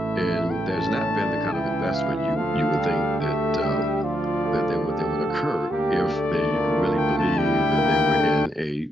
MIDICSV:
0, 0, Header, 1, 6, 480
1, 0, Start_track
1, 0, Key_signature, -1, "minor"
1, 0, Tempo, 834492
1, 1360, Time_signature, 4, 2, 24, 8
1, 4864, End_track
2, 0, Start_track
2, 0, Title_t, "Cornet"
2, 0, Program_c, 0, 56
2, 0, Note_on_c, 0, 76, 92
2, 289, Note_on_c, 0, 79, 79
2, 298, Note_off_c, 0, 76, 0
2, 396, Note_off_c, 0, 79, 0
2, 399, Note_on_c, 0, 81, 94
2, 878, Note_on_c, 0, 79, 90
2, 886, Note_off_c, 0, 81, 0
2, 1117, Note_on_c, 0, 77, 88
2, 1125, Note_off_c, 0, 79, 0
2, 1237, Note_off_c, 0, 77, 0
2, 1240, Note_on_c, 0, 76, 90
2, 1359, Note_on_c, 0, 77, 95
2, 1367, Note_off_c, 0, 76, 0
2, 1838, Note_on_c, 0, 76, 101
2, 1847, Note_off_c, 0, 77, 0
2, 2320, Note_off_c, 0, 76, 0
2, 2324, Note_on_c, 0, 74, 96
2, 3029, Note_off_c, 0, 74, 0
2, 3280, Note_on_c, 0, 74, 101
2, 3976, Note_off_c, 0, 74, 0
2, 4006, Note_on_c, 0, 79, 102
2, 4119, Note_off_c, 0, 79, 0
2, 4132, Note_on_c, 0, 81, 99
2, 4246, Note_on_c, 0, 79, 120
2, 4254, Note_off_c, 0, 81, 0
2, 4864, Note_off_c, 0, 79, 0
2, 4864, End_track
3, 0, Start_track
3, 0, Title_t, "French horn"
3, 0, Program_c, 1, 60
3, 0, Note_on_c, 1, 64, 61
3, 237, Note_off_c, 1, 64, 0
3, 399, Note_on_c, 1, 61, 64
3, 636, Note_on_c, 1, 62, 67
3, 645, Note_off_c, 1, 61, 0
3, 876, Note_on_c, 1, 64, 69
3, 884, Note_off_c, 1, 62, 0
3, 1359, Note_off_c, 1, 64, 0
3, 1366, Note_on_c, 1, 65, 75
3, 1597, Note_off_c, 1, 65, 0
3, 1603, Note_on_c, 1, 67, 70
3, 1836, Note_off_c, 1, 67, 0
3, 1846, Note_on_c, 1, 69, 72
3, 2085, Note_on_c, 1, 67, 75
3, 2094, Note_off_c, 1, 69, 0
3, 2322, Note_on_c, 1, 65, 80
3, 2331, Note_off_c, 1, 67, 0
3, 2564, Note_on_c, 1, 69, 76
3, 2572, Note_off_c, 1, 65, 0
3, 2802, Note_off_c, 1, 69, 0
3, 2805, Note_on_c, 1, 67, 72
3, 3046, Note_on_c, 1, 65, 80
3, 3055, Note_off_c, 1, 67, 0
3, 3285, Note_on_c, 1, 67, 87
3, 3294, Note_off_c, 1, 65, 0
3, 3522, Note_off_c, 1, 67, 0
3, 3527, Note_on_c, 1, 69, 78
3, 3755, Note_off_c, 1, 69, 0
3, 3759, Note_on_c, 1, 70, 86
3, 4075, Note_off_c, 1, 70, 0
3, 4239, Note_on_c, 1, 67, 90
3, 4459, Note_off_c, 1, 67, 0
3, 4475, Note_on_c, 1, 70, 85
3, 4712, Note_on_c, 1, 69, 81
3, 4721, Note_off_c, 1, 70, 0
3, 4864, Note_off_c, 1, 69, 0
3, 4864, End_track
4, 0, Start_track
4, 0, Title_t, "Flugelhorn"
4, 0, Program_c, 2, 56
4, 0, Note_on_c, 2, 64, 57
4, 396, Note_on_c, 2, 61, 66
4, 405, Note_off_c, 2, 64, 0
4, 638, Note_on_c, 2, 62, 67
4, 647, Note_off_c, 2, 61, 0
4, 876, Note_on_c, 2, 64, 64
4, 885, Note_off_c, 2, 62, 0
4, 1353, Note_off_c, 2, 64, 0
4, 1356, Note_on_c, 2, 69, 67
4, 1838, Note_on_c, 2, 67, 67
4, 1847, Note_off_c, 2, 69, 0
4, 2316, Note_off_c, 2, 67, 0
4, 2319, Note_on_c, 2, 65, 68
4, 2790, Note_off_c, 2, 65, 0
4, 2801, Note_on_c, 2, 69, 76
4, 3272, Note_off_c, 2, 69, 0
4, 3280, Note_on_c, 2, 67, 71
4, 3596, Note_off_c, 2, 67, 0
4, 3758, Note_on_c, 2, 65, 70
4, 4213, Note_off_c, 2, 65, 0
4, 4237, Note_on_c, 2, 64, 81
4, 4712, Note_on_c, 2, 62, 79
4, 4720, Note_off_c, 2, 64, 0
4, 4864, Note_off_c, 2, 62, 0
4, 4864, End_track
5, 0, Start_track
5, 0, Title_t, "Trombone"
5, 0, Program_c, 3, 57
5, 0, Note_on_c, 3, 57, 61
5, 376, Note_off_c, 3, 57, 0
5, 400, Note_on_c, 3, 57, 63
5, 870, Note_off_c, 3, 57, 0
5, 880, Note_on_c, 3, 52, 63
5, 1362, Note_on_c, 3, 53, 70
5, 1370, Note_off_c, 3, 52, 0
5, 1603, Note_on_c, 3, 55, 70
5, 1611, Note_off_c, 3, 53, 0
5, 1839, Note_on_c, 3, 57, 69
5, 1848, Note_off_c, 3, 55, 0
5, 2086, Note_on_c, 3, 55, 75
5, 2094, Note_off_c, 3, 57, 0
5, 2319, Note_off_c, 3, 55, 0
5, 2323, Note_on_c, 3, 53, 72
5, 3110, Note_off_c, 3, 53, 0
5, 3284, Note_on_c, 3, 58, 76
5, 3505, Note_off_c, 3, 58, 0
5, 3530, Note_on_c, 3, 57, 80
5, 4240, Note_on_c, 3, 55, 77
5, 4248, Note_off_c, 3, 57, 0
5, 4474, Note_on_c, 3, 58, 77
5, 4483, Note_off_c, 3, 55, 0
5, 4715, Note_on_c, 3, 57, 79
5, 4724, Note_off_c, 3, 58, 0
5, 4864, Note_off_c, 3, 57, 0
5, 4864, End_track
6, 0, Start_track
6, 0, Title_t, "Tuba"
6, 0, Program_c, 4, 58
6, 0, Note_on_c, 4, 33, 62
6, 877, Note_on_c, 4, 37, 61
6, 886, Note_off_c, 4, 33, 0
6, 1356, Note_off_c, 4, 37, 0
6, 1359, Note_on_c, 4, 38, 69
6, 3101, Note_off_c, 4, 38, 0
6, 3284, Note_on_c, 4, 38, 75
6, 4864, Note_off_c, 4, 38, 0
6, 4864, End_track
0, 0, End_of_file